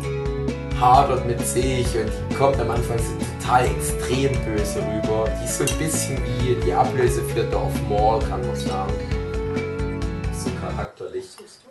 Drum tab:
HH |xxxxxxxo|xxxxxxxo|xxxxxxxo|xxxxxxxo|
SD |--o---o-|--o---o-|--o-o-o-|--o---o-|
BD |-o-oo--o|oo-ooo--|oo-oo--o|-o-ooo-o|

HH |xxxxxxxo|xxxxxxxo|
SD |--o-o-o-|--o-o-o-|
BD |-o-oo--o|oo-ooo--|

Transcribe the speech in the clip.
hadert mit sich und die kommt am Anfang so total extrem böse rüber. Die ist so ein bisschen wie die Ablöse für Darth Maul, kann man sagen. Auch so charakterlich.